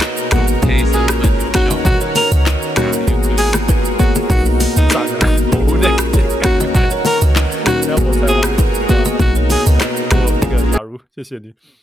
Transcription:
Already playing: analog synth pad B2 D#4 A#4, fm electric piano A#3 B3 D#4 F#4
0.00 kalimba B4 D#5, finger snap, cross-stick, clap, high bongo, shaker
0.17 shaker
0.31 log drum bass G#1, fm electric piano A#3 B3 D#4 F#4, alto saxophone F#4, kalimba G#4 B4, finger snap, cross-stick, low conga, shaker
0.48 shaker
0.62 log drum bass A#1, analog synth pad G#3 C#4, fm electric piano A#3 C#4 F4 G#4, kalimba F4 G#4, kick, low conga, shaker
0.78 shaker
0.93 kalimba F#4 A#4, alto saxophone G#4, shaker
1.08 finger snap, cross-stick, shaker
1.24 kalimba A#4 C#5, kick, high bongo, shaker
1.40 shaker
1.54 log drum bass D#2, analog synth pad D#3 C#4 F#4, fm electric piano A#3 C#4 D#4 F#4, alto saxophone F#4, kalimba A#4 C#5, finger snap, kick, cross-stick, shaker
1.71 kalimba B4 D#5, low bongo, shaker
1.85 alto saxophone F#4, kick, low conga, shaker
2.01 kalimba A#4 C#5, shaker
2.15 alto saxophone A#4, open hi-hat, low bongo, shaker
2.32 log drum bass C#2, kalimba B4 D#5, shaker
2.46 kalimba A#4 D#5, clap, high bongo, shaker
2.62 shaker
2.76 fm electric piano A#3 C#4 D#4 F#4, alto saxophone F#4, kalimba A#4 C#5, finger snap, cross-stick, low conga, shaker
2.93 kalimba F#4 A#4, shaker
3.07 log drum bass G#1, analog synth pad G#3 F#4 G#4 A#4, fm electric piano A#3 B3 F#4 G#4, kalimba D#4 F#4, low conga, shaker
3.23 shaker
3.38 kalimba F4 G#4, alto saxophone G#4, open hi-hat, shaker
3.53 finger snap, cross-stick, low bongo, shaker
3.69 kalimba G#4 B4, kick, high bongo, shaker
3.85 shaker
3.99 fm electric piano A#3 B3 F#4 G#4, alto saxophone F#4, kalimba A#4 C#5, kick, shaker
4.15 kalimba F4 G#4, low bongo, shaker
4.29 log drum bass B1, analog synth pad B2 D#4 A#4, fm electric piano A#3 B3 D#4 F#4, alto saxophone F#4, kick, low conga, shaker
4.45 kalimba F#4 A#4, shaker
4.60 open hi-hat, low bongo, shaker
4.76 log drum bass C#2, alto saxophone D#4, kalimba G#4 B4, shaker
4.90 alto saxophone D#4, kalimba F#4 A#4, finger snap, cross-stick, clap, high bongo, shaker
5.07 shaker
5.21 log drum bass G#1, fm electric piano A#3 B3 D#4 F#4, alto saxophone D#4, kalimba D#4 F#4, finger snap, kick, cross-stick, low conga, shaker
5.38 shaker
5.52 log drum bass A#1, analog synth pad G#3 C#4, fm electric piano A#3 C#4 F4 G#4, kalimba F4 G#4, kick, low conga, shaker
5.68 shaker
5.83 kalimba F#4 A#4, alto saxophone G#4, shaker
5.98 finger snap, cross-stick, shaker
6.13 kalimba A#4 C#5, kick, high bongo, shaker
6.30 shaker
6.44 log drum bass D#2, analog synth pad D#3 F#4, fm electric piano A#3 C#4 D#4 F#4, alto saxophone F#4, kalimba A#4 C#5, finger snap, kick, cross-stick, shaker
6.60 kalimba B4 D#5, low bongo, shaker
6.75 alto saxophone F#4, kick, low conga, shaker
6.90 kalimba A#4 C#5, shaker
7.05 alto saxophone A#4, open hi-hat, low bongo, shaker
7.22 log drum bass C#2, kalimba B4 D#5, shaker
7.36 kalimba A#4 D#5, clap, high bongo, shaker
7.52 shaker
7.66 fm electric piano A#3 C#4 D#4 F#4, alto saxophone F#4, kalimba A#4 C#5, finger snap, cross-stick, low conga, shaker
7.82 kalimba F#4 A#4, shaker
7.97 log drum bass G#1, analog synth pad G#3 F#4 G#4 A#4, fm electric piano A#3 B3 F#4 G#4, kalimba D#4 F#4, low conga, shaker
8.13 shaker
8.28 kalimba F4 G#4, alto saxophone G#4, shaker
8.43 finger snap, cross-stick, shaker
8.58 kalimba G#4 B4, kick, high bongo, shaker
8.75 shaker
8.89 fm electric piano A#3 B3 F#4 G#4, alto saxophone F#4, kalimba G#4 B4, kick, shaker
9.05 kalimba B4 D#5, low bongo, shaker
9.19 log drum bass B1, analog synth pad B2 D#4 A#4, fm electric piano A#3 B3 D#4 F#4, alto saxophone F#4, kick, low conga, shaker
9.35 kalimba A#4 C#5, shaker
9.50 alto saxophone G#4, open hi-hat, low bongo, shaker
9.66 log drum bass C#2, kalimba B4 D#5, shaker
9.80 kalimba B4 D#5, finger snap, cross-stick, clap, high bongo, shaker
9.97 shaker
10.11 log drum bass G#1, fm electric piano A#3 B3 D#4 F#4, alto saxophone F#4, kalimba G#4 B4, finger snap, cross-stick, low conga, shaker
10.27 shaker
10.42 log drum bass A#1, analog synth pad G#3 C#4, fm electric piano A#3 C#4 F4 G#4, kalimba F4 G#4, kick, low conga, shaker
10.58 shaker
10.73 kalimba F#4 A#4, alto saxophone G#4, shaker

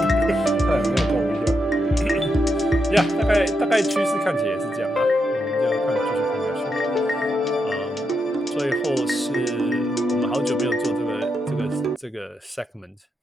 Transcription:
Already playing: ambient pad E4 A4 G5, synth keys E5
0.10 kick, closed hi-hat, claves
0.22 kalimba E4, claves
0.29 ambient pad D5
0.46 kalimba D4, synth keys D5, closed hi-hat
0.53 ambient pad G4
0.59 kick, closed hi-hat
0.71 synth keys D5
0.85 kalimba E4, closed hi-hat
0.97 kick, snare, closed hi-hat
1.10 kalimba D4
1.47 kalimba E4, kick, closed hi-hat
1.72 kalimba D4, claves
1.91 kick
1.97 closed hi-hat
2.10 kalimba E4, closed hi-hat, claves
2.22 claves
2.34 kalimba D4, kick
2.47 closed hi-hat
2.59 closed hi-hat
2.72 kalimba E4, kick, claves
2.85 closed hi-hat
2.97 kalimba D4, snare, closed hi-hat
3.10 closed hi-hat
3.22 kalimba D5, kick
3.34 kalimba D4, closed hi-hat
3.47 closed hi-hat
3.60 kalimba D4
3.72 closed hi-hat
3.75 closed hi-hat
3.77 closed hi-hat
3.80 closed hi-hat
3.82 closed hi-hat
3.85 kalimba D4, closed hi-hat
3.91 closed hi-hat
3.96 ambient pad D4, synth texture D4 D5, synth keys D5, closed hi-hat
4.04 ambient pad A4
4.10 closed hi-hat
4.22 ambient pad C4 F5
4.47 closed hi-hat
4.60 closed hi-hat
4.70 ambient pad E5 G5, claves
4.85 closed hi-hat
4.91 closed hi-hat
4.96 synth keys C5
5.10 closed hi-hat, claves
5.35 claves
5.41 claves
5.47 closed hi-hat, claves
5.53 claves
5.72 claves
5.96 synth keys B4, closed hi-hat
6.10 closed hi-hat
6.60 closed hi-hat
6.66 closed hi-hat
6.72 closed hi-hat, claves
6.76 closed hi-hat, claves
6.80 claves
6.85 closed hi-hat
6.96 synth keys A4, closed hi-hat
7.10 closed hi-hat, claves
7.22 claves
7.47 closed hi-hat
7.72 claves
7.97 ambient pad B3, closed hi-hat
8.09 kalimba F4, closed hi-hat
8.23 ambient pad D5
8.27 ambient pad B4
8.34 kalimba D4
8.47 closed hi-hat
8.59 closed hi-hat
8.72 kalimba F4, claves
8.84 ambient pad A5, closed hi-hat
8.97 kalimba D4, closed hi-hat
9.09 closed hi-hat, claves
9.34 kalimba F4, claves
9.47 closed hi-hat
9.60 kalimba D4
9.72 claves
9.97 kalimba F4, closed hi-hat
10.09 closed hi-hat
10.22 kalimba D4
10.34 closed hi-hat
10.47 closed hi-hat
10.59 kalimba F4, closed hi-hat
10.72 claves
10.84 kalimba D4, closed hi-hat
11.22 kalimba D5
11.35 kalimba A4
11.47 kalimba D3
11.60 kalimba B3
11.72 kalimba D4
11.85 kalimba F#4

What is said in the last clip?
太阳没有够危险嘛，呀，yeah, 大概大概趋势看起来也是这样啊，我们就要看继续看下去，嗯，最后是我们好久没有做这个这个这个 segment，